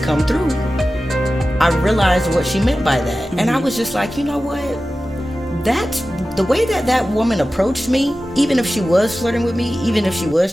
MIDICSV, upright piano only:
0, 0, Header, 1, 2, 480
1, 0, Start_track
1, 0, Tempo, 606061
1, 634, Time_signature, 4, 2, 24, 8
1, 8171, End_track
2, 0, Start_track
2, 0, Title_t, "Upright piano"
2, 0, Program_c, 0, 0
2, 0, Control_c, 0, 64, 127
2, 0, Note_on_c, 0, 58, 70
2, 0, Note_on_c, 0, 60, 73
2, 0, Note_on_c, 0, 63, 80
2, 0, Note_on_c, 0, 67, 72
2, 30, Note_off_c, 0, 63, 0
2, 30, Note_on_c, 0, 63, 67
2, 139, Note_off_c, 0, 63, 0
2, 151, Note_on_c, 0, 63, 102
2, 267, Note_off_c, 0, 63, 0
2, 269, Note_off_c, 0, 67, 0
2, 269, Note_on_c, 0, 67, 100
2, 385, Note_off_c, 0, 67, 0
2, 390, Note_on_c, 0, 63, 89
2, 506, Note_off_c, 0, 63, 0
2, 510, Note_off_c, 0, 60, 0
2, 510, Note_on_c, 0, 60, 75
2, 626, Note_off_c, 0, 60, 0
2, 627, Note_off_c, 0, 58, 0
2, 627, Note_on_c, 0, 58, 79
2, 745, Note_off_c, 0, 58, 0
2, 750, Note_on_c, 0, 60, 97
2, 866, Note_off_c, 0, 60, 0
2, 870, Note_on_c, 0, 67, 72
2, 980, Note_off_c, 0, 67, 0
2, 992, Note_on_c, 0, 67, 74
2, 1107, Note_off_c, 0, 67, 0
2, 1112, Note_on_c, 0, 63, 81
2, 1227, Note_off_c, 0, 63, 0
2, 1230, Note_on_c, 0, 60, 72
2, 1346, Note_off_c, 0, 60, 0
2, 1351, Note_on_c, 0, 58, 74
2, 1421, Note_off_c, 0, 58, 0
2, 1470, Note_on_c, 0, 63, 75
2, 1580, Note_off_c, 0, 63, 0
2, 1592, Note_on_c, 0, 63, 92
2, 1707, Note_off_c, 0, 63, 0
2, 1711, Note_on_c, 0, 67, 89
2, 1827, Note_off_c, 0, 67, 0
2, 1831, Note_on_c, 0, 60, 74
2, 1938, Note_off_c, 0, 60, 0
2, 1950, Note_on_c, 0, 60, 67
2, 2066, Note_off_c, 0, 60, 0
2, 2074, Note_on_c, 0, 58, 80
2, 2188, Note_off_c, 0, 58, 0
2, 2193, Note_on_c, 0, 63, 100
2, 2307, Note_off_c, 0, 63, 0
2, 2313, Note_on_c, 0, 67, 93
2, 2419, Note_off_c, 0, 67, 0
2, 2430, Note_on_c, 0, 67, 97
2, 2501, Note_off_c, 0, 67, 0
2, 2552, Note_on_c, 0, 57, 67
2, 2565, Control_c, 0, 64, 0
2, 2667, Note_off_c, 0, 57, 0
2, 2669, Note_on_c, 0, 60, 74
2, 2720, Control_c, 0, 64, 127
2, 2786, Note_off_c, 0, 60, 0
2, 2792, Note_on_c, 0, 65, 54
2, 2901, Note_off_c, 0, 65, 0
2, 2913, Note_on_c, 0, 65, 61
2, 3028, Note_off_c, 0, 65, 0
2, 3033, Note_on_c, 0, 62, 65
2, 3148, Note_off_c, 0, 62, 0
2, 3152, Note_on_c, 0, 60, 55
2, 3267, Note_off_c, 0, 60, 0
2, 3275, Note_on_c, 0, 57, 59
2, 3343, Note_off_c, 0, 57, 0
2, 3393, Note_on_c, 0, 62, 57
2, 3503, Note_off_c, 0, 62, 0
2, 3515, Note_on_c, 0, 62, 74
2, 3629, Note_off_c, 0, 62, 0
2, 3635, Note_on_c, 0, 65, 72
2, 3749, Note_off_c, 0, 65, 0
2, 3753, Note_on_c, 0, 62, 76
2, 3868, Note_off_c, 0, 62, 0
2, 3873, Note_on_c, 0, 60, 58
2, 3988, Note_off_c, 0, 60, 0
2, 3991, Note_on_c, 0, 57, 61
2, 4106, Note_off_c, 0, 57, 0
2, 4109, Note_on_c, 0, 60, 77
2, 4225, Note_off_c, 0, 60, 0
2, 4231, Note_on_c, 0, 65, 57
2, 4342, Note_off_c, 0, 65, 0
2, 4353, Note_on_c, 0, 65, 56
2, 4468, Note_off_c, 0, 65, 0
2, 4473, Note_on_c, 0, 62, 64
2, 4587, Note_off_c, 0, 62, 0
2, 4589, Note_on_c, 0, 60, 55
2, 4706, Note_off_c, 0, 60, 0
2, 4710, Note_on_c, 0, 57, 58
2, 4781, Note_off_c, 0, 57, 0
2, 4831, Note_on_c, 0, 62, 63
2, 4937, Note_off_c, 0, 62, 0
2, 4949, Note_on_c, 0, 62, 82
2, 5066, Note_off_c, 0, 62, 0
2, 5069, Note_on_c, 0, 65, 74
2, 5186, Note_off_c, 0, 65, 0
2, 5189, Note_on_c, 0, 62, 77
2, 5306, Note_off_c, 0, 62, 0
2, 5308, Note_on_c, 0, 60, 61
2, 5425, Note_off_c, 0, 60, 0
2, 5429, Note_on_c, 0, 57, 63
2, 5546, Note_off_c, 0, 57, 0
2, 5550, Note_on_c, 0, 60, 77
2, 5666, Note_off_c, 0, 60, 0
2, 5670, Note_on_c, 0, 65, 57
2, 5777, Note_off_c, 0, 65, 0
2, 5789, Note_on_c, 0, 65, 57
2, 5906, Note_off_c, 0, 65, 0
2, 5909, Note_on_c, 0, 62, 61
2, 6026, Note_off_c, 0, 62, 0
2, 6033, Note_on_c, 0, 60, 59
2, 6148, Note_off_c, 0, 60, 0
2, 6149, Note_on_c, 0, 57, 58
2, 6220, Note_off_c, 0, 57, 0
2, 6269, Note_on_c, 0, 62, 56
2, 6386, Note_off_c, 0, 62, 0
2, 6390, Note_on_c, 0, 65, 84
2, 6403, Control_c, 0, 64, 0
2, 6506, Note_off_c, 0, 65, 0
2, 6511, Note_on_c, 0, 69, 76
2, 6529, Control_c, 0, 64, 127
2, 6627, Note_off_c, 0, 69, 0
2, 6629, Note_on_c, 0, 65, 77
2, 6746, Note_off_c, 0, 65, 0
2, 6751, Note_on_c, 0, 60, 59
2, 6867, Note_off_c, 0, 60, 0
2, 6869, Note_on_c, 0, 57, 65
2, 6986, Note_off_c, 0, 57, 0
2, 6988, Note_on_c, 0, 60, 78
2, 7105, Note_off_c, 0, 60, 0
2, 7108, Note_on_c, 0, 69, 59
2, 7215, Note_off_c, 0, 69, 0
2, 7227, Note_on_c, 0, 69, 57
2, 7344, Note_off_c, 0, 69, 0
2, 7347, Note_on_c, 0, 65, 61
2, 7464, Note_off_c, 0, 65, 0
2, 7470, Note_on_c, 0, 60, 54
2, 7586, Note_off_c, 0, 60, 0
2, 7587, Note_on_c, 0, 57, 60
2, 7659, Note_off_c, 0, 57, 0
2, 7709, Note_on_c, 0, 65, 55
2, 7816, Note_off_c, 0, 65, 0
2, 7828, Note_on_c, 0, 65, 80
2, 7944, Note_on_c, 0, 69, 77
2, 7945, Note_off_c, 0, 65, 0
2, 8063, Note_off_c, 0, 69, 0
2, 8063, Note_on_c, 0, 65, 74
2, 8171, Note_off_c, 0, 65, 0
2, 8171, End_track
0, 0, End_of_file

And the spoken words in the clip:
come through. I realized what she meant by that, and I was just like, you know what? That's the way that that woman approached me. Even if she was flirting with me, even if she was